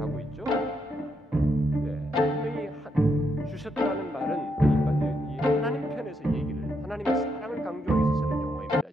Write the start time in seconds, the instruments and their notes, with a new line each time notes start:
Already playing: double bass section A1, cello section A2, celesta A#6, impact
0.11 cello section D4
0.51 viola section C4, cello section D4, violin section A4 F5
0.93 cello section D4
1.34 cello section D2 D3, double bass section D2
1.75 cello section D4
2.15 cello section D3, viola section C4, violin section A4 F5
2.56 cello section D4
2.98 double bass section A1, cello section A2 D3
3.39 cello section D4
3.79 viola section C4, cello section D4, violin section A4 F5
4.21 cello section D4, celesta G5
4.61 double bass section D2, cello section D2 D3, timpani D3
5.03 cello section D4
5.44 cello section D3, viola section C4, violin section A4 F5
5.85 cello section D4
6.26 double bass section D2, cello section D2 D3
6.68 cello section D4
7.08 viola section C4, cello section D4, violin section A4 F5
7.51 cello section D4
7.90 double bass section D2, cello section D2 D3, celesta C5 C6
8.33 cello section D4
8.73 cello section D3, viola section C4, violin section A4 F5